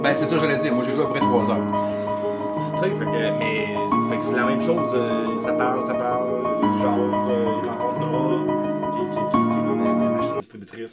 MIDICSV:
0, 0, Header, 1, 2, 480
1, 0, Start_track
1, 0, Key_signature, 5, "minor"
1, 0, Tempo, 676437
1, 870, Time_signature, 4, 2, 24, 8
1, 7380, End_track
2, 0, Start_track
2, 0, Title_t, "Upright piano"
2, 0, Program_c, 0, 0
2, 0, Control_c, 0, 64, 127
2, 0, Note_on_c, 0, 46, 69
2, 0, Note_on_c, 0, 58, 51
2, 0, Note_on_c, 0, 63, 46
2, 0, Note_on_c, 0, 68, 47
2, 0, Note_on_c, 0, 75, 47
2, 0, Note_on_c, 0, 85, 51
2, 31, Note_off_c, 0, 75, 0
2, 31, Note_on_c, 0, 75, 52
2, 36, Note_off_c, 0, 85, 0
2, 36, Note_on_c, 0, 85, 52
2, 63, Note_off_c, 0, 63, 0
2, 63, Note_on_c, 0, 63, 44
2, 140, Note_off_c, 0, 75, 0
2, 142, Note_off_c, 0, 85, 0
2, 147, Note_off_c, 0, 68, 0
2, 147, Note_on_c, 0, 68, 58
2, 165, Note_off_c, 0, 58, 0
2, 262, Note_on_c, 0, 75, 51
2, 269, Note_on_c, 0, 85, 54
2, 324, Note_off_c, 0, 63, 0
2, 342, Note_off_c, 0, 68, 0
2, 373, Note_off_c, 0, 75, 0
2, 379, Note_off_c, 0, 85, 0
2, 384, Note_on_c, 0, 75, 53
2, 498, Note_off_c, 0, 75, 0
2, 508, Note_on_c, 0, 75, 46
2, 510, Note_on_c, 0, 85, 53
2, 618, Note_off_c, 0, 75, 0
2, 619, Note_off_c, 0, 85, 0
2, 630, Note_on_c, 0, 68, 47
2, 742, Note_on_c, 0, 75, 48
2, 742, Note_on_c, 0, 85, 52
2, 822, Note_off_c, 0, 68, 0
2, 853, Note_off_c, 0, 75, 0
2, 853, Note_off_c, 0, 85, 0
2, 859, Note_on_c, 0, 83, 91
2, 860, Note_on_c, 0, 44, 75
2, 883, Control_c, 0, 64, 0
2, 891, Note_off_c, 0, 46, 0
2, 976, Note_off_c, 0, 83, 0
2, 983, Control_c, 0, 64, 127
2, 987, Note_on_c, 0, 75, 46
2, 987, Note_on_c, 0, 83, 53
2, 1022, Note_on_c, 0, 63, 50
2, 1095, Note_off_c, 0, 75, 0
2, 1095, Note_off_c, 0, 83, 0
2, 1102, Note_on_c, 0, 68, 50
2, 1225, Note_on_c, 0, 83, 60
2, 1229, Note_on_c, 0, 75, 57
2, 1280, Note_off_c, 0, 63, 0
2, 1296, Note_off_c, 0, 68, 0
2, 1332, Note_off_c, 0, 75, 0
2, 1334, Note_off_c, 0, 83, 0
2, 1343, Note_on_c, 0, 75, 54
2, 1456, Note_off_c, 0, 75, 0
2, 1467, Note_on_c, 0, 75, 51
2, 1469, Note_on_c, 0, 83, 53
2, 1574, Note_off_c, 0, 75, 0
2, 1575, Note_off_c, 0, 83, 0
2, 1581, Note_on_c, 0, 68, 51
2, 1704, Note_on_c, 0, 75, 44
2, 1706, Note_on_c, 0, 83, 48
2, 1774, Note_off_c, 0, 68, 0
2, 1791, Note_off_c, 0, 44, 0
2, 1811, Note_off_c, 0, 75, 0
2, 1812, Note_off_c, 0, 83, 0
2, 1820, Note_on_c, 0, 51, 40
2, 1822, Note_on_c, 0, 83, 52
2, 1931, Note_off_c, 0, 83, 0
2, 1939, Note_on_c, 0, 75, 54
2, 1942, Note_on_c, 0, 83, 55
2, 1973, Note_on_c, 0, 63, 49
2, 2050, Note_off_c, 0, 75, 0
2, 2051, Note_off_c, 0, 83, 0
2, 2056, Note_on_c, 0, 68, 52
2, 2078, Note_off_c, 0, 51, 0
2, 2175, Note_on_c, 0, 75, 52
2, 2177, Note_on_c, 0, 83, 58
2, 2236, Note_off_c, 0, 63, 0
2, 2253, Note_off_c, 0, 68, 0
2, 2287, Note_off_c, 0, 75, 0
2, 2289, Note_off_c, 0, 83, 0
2, 2298, Note_on_c, 0, 75, 62
2, 2408, Note_off_c, 0, 75, 0
2, 2419, Note_on_c, 0, 75, 47
2, 2423, Note_on_c, 0, 83, 59
2, 2531, Note_off_c, 0, 75, 0
2, 2533, Note_off_c, 0, 83, 0
2, 2538, Note_on_c, 0, 68, 53
2, 2662, Note_on_c, 0, 75, 55
2, 2668, Note_on_c, 0, 83, 62
2, 2735, Note_off_c, 0, 68, 0
2, 2773, Note_off_c, 0, 75, 0
2, 2776, Note_off_c, 0, 83, 0
2, 2779, Note_on_c, 0, 85, 98
2, 2780, Note_on_c, 0, 46, 67
2, 2800, Control_c, 0, 64, 0
2, 2899, Note_off_c, 0, 85, 0
2, 2904, Control_c, 0, 64, 127
2, 2909, Note_on_c, 0, 75, 49
2, 2910, Note_on_c, 0, 85, 56
2, 2945, Note_on_c, 0, 63, 51
2, 3017, Note_off_c, 0, 75, 0
2, 3017, Note_off_c, 0, 85, 0
2, 3024, Note_on_c, 0, 68, 61
2, 3144, Note_on_c, 0, 75, 61
2, 3147, Note_on_c, 0, 85, 66
2, 3202, Note_off_c, 0, 63, 0
2, 3218, Note_off_c, 0, 68, 0
2, 3254, Note_off_c, 0, 75, 0
2, 3255, Note_off_c, 0, 85, 0
2, 3264, Note_on_c, 0, 75, 56
2, 3374, Note_off_c, 0, 75, 0
2, 3384, Note_on_c, 0, 75, 59
2, 3388, Note_on_c, 0, 85, 59
2, 3494, Note_off_c, 0, 75, 0
2, 3496, Note_off_c, 0, 85, 0
2, 3506, Note_on_c, 0, 68, 54
2, 3619, Note_on_c, 0, 75, 48
2, 3622, Note_on_c, 0, 85, 47
2, 3697, Note_off_c, 0, 68, 0
2, 3713, Note_off_c, 0, 46, 0
2, 3726, Note_off_c, 0, 85, 0
2, 3729, Note_off_c, 0, 75, 0
2, 3734, Note_on_c, 0, 58, 49
2, 3737, Note_on_c, 0, 85, 60
2, 3852, Note_off_c, 0, 85, 0
2, 3861, Note_on_c, 0, 75, 56
2, 3862, Note_on_c, 0, 85, 56
2, 3891, Note_on_c, 0, 63, 56
2, 3968, Note_on_c, 0, 68, 56
2, 3969, Note_off_c, 0, 75, 0
2, 3970, Note_off_c, 0, 85, 0
2, 3993, Note_off_c, 0, 58, 0
2, 4091, Note_on_c, 0, 75, 53
2, 4096, Note_on_c, 0, 85, 57
2, 4151, Note_off_c, 0, 63, 0
2, 4166, Note_off_c, 0, 68, 0
2, 4201, Note_off_c, 0, 75, 0
2, 4206, Note_off_c, 0, 85, 0
2, 4212, Note_on_c, 0, 75, 60
2, 4324, Note_off_c, 0, 75, 0
2, 4335, Note_on_c, 0, 75, 50
2, 4339, Note_on_c, 0, 85, 58
2, 4445, Note_off_c, 0, 75, 0
2, 4447, Note_off_c, 0, 85, 0
2, 4459, Note_on_c, 0, 68, 53
2, 4573, Note_on_c, 0, 75, 54
2, 4575, Note_on_c, 0, 85, 61
2, 4651, Note_off_c, 0, 68, 0
2, 4684, Note_off_c, 0, 75, 0
2, 4685, Note_off_c, 0, 85, 0
2, 4699, Note_on_c, 0, 44, 80
2, 4703, Note_on_c, 0, 83, 85
2, 4712, Control_c, 0, 64, 0
2, 4815, Note_off_c, 0, 83, 0
2, 4825, Note_on_c, 0, 75, 51
2, 4826, Note_on_c, 0, 83, 57
2, 4848, Control_c, 0, 64, 127
2, 4859, Note_on_c, 0, 63, 53
2, 4930, Note_off_c, 0, 75, 0
2, 4930, Note_off_c, 0, 83, 0
2, 4941, Note_on_c, 0, 66, 56
2, 5056, Note_on_c, 0, 75, 60
2, 5058, Note_on_c, 0, 83, 69
2, 5113, Note_off_c, 0, 63, 0
2, 5130, Note_off_c, 0, 66, 0
2, 5162, Note_off_c, 0, 75, 0
2, 5165, Note_off_c, 0, 83, 0
2, 5172, Note_on_c, 0, 75, 66
2, 5281, Note_off_c, 0, 75, 0
2, 5292, Note_on_c, 0, 75, 56
2, 5296, Note_on_c, 0, 83, 67
2, 5401, Note_off_c, 0, 75, 0
2, 5404, Note_off_c, 0, 83, 0
2, 5411, Note_on_c, 0, 66, 54
2, 5531, Note_on_c, 0, 75, 46
2, 5536, Note_on_c, 0, 83, 60
2, 5606, Note_off_c, 0, 66, 0
2, 5628, Note_off_c, 0, 44, 0
2, 5637, Note_off_c, 0, 83, 0
2, 5642, Note_off_c, 0, 75, 0
2, 5648, Note_on_c, 0, 83, 57
2, 5653, Note_on_c, 0, 51, 50
2, 5763, Note_off_c, 0, 83, 0
2, 5769, Note_on_c, 0, 75, 55
2, 5774, Note_on_c, 0, 83, 55
2, 5812, Note_on_c, 0, 63, 54
2, 5882, Note_off_c, 0, 75, 0
2, 5884, Note_off_c, 0, 83, 0
2, 5895, Note_on_c, 0, 66, 63
2, 5913, Note_off_c, 0, 51, 0
2, 6016, Note_on_c, 0, 75, 56
2, 6023, Note_on_c, 0, 83, 61
2, 6073, Note_off_c, 0, 63, 0
2, 6090, Note_off_c, 0, 66, 0
2, 6120, Note_off_c, 0, 75, 0
2, 6131, Note_off_c, 0, 83, 0
2, 6131, Note_on_c, 0, 75, 65
2, 6251, Note_off_c, 0, 75, 0
2, 6261, Note_on_c, 0, 75, 52
2, 6265, Note_on_c, 0, 83, 61
2, 6371, Note_off_c, 0, 75, 0
2, 6373, Note_off_c, 0, 83, 0
2, 6384, Note_on_c, 0, 66, 59
2, 6502, Note_on_c, 0, 75, 57
2, 6507, Note_on_c, 0, 83, 61
2, 6578, Note_off_c, 0, 66, 0
2, 6612, Note_off_c, 0, 75, 0
2, 6615, Note_off_c, 0, 83, 0
2, 6625, Note_on_c, 0, 46, 81
2, 6626, Note_on_c, 0, 85, 107
2, 6638, Control_c, 0, 64, 0
2, 6734, Note_off_c, 0, 85, 0
2, 6739, Control_c, 0, 64, 127
2, 6741, Note_on_c, 0, 75, 55
2, 6744, Note_on_c, 0, 85, 64
2, 6785, Note_on_c, 0, 63, 54
2, 6852, Note_off_c, 0, 75, 0
2, 6854, Note_off_c, 0, 85, 0
2, 6869, Note_on_c, 0, 68, 60
2, 6990, Note_on_c, 0, 75, 61
2, 6995, Note_on_c, 0, 85, 64
2, 7042, Note_off_c, 0, 63, 0
2, 7060, Note_off_c, 0, 68, 0
2, 7094, Note_off_c, 0, 75, 0
2, 7100, Note_off_c, 0, 85, 0
2, 7104, Note_on_c, 0, 75, 57
2, 7218, Note_off_c, 0, 75, 0
2, 7229, Note_on_c, 0, 75, 55
2, 7229, Note_on_c, 0, 85, 61
2, 7337, Note_off_c, 0, 75, 0
2, 7337, Note_off_c, 0, 85, 0
2, 7347, Note_on_c, 0, 68, 51
2, 7380, Note_off_c, 0, 46, 0
2, 7380, Note_off_c, 0, 68, 0
2, 7380, End_track
0, 0, End_of_file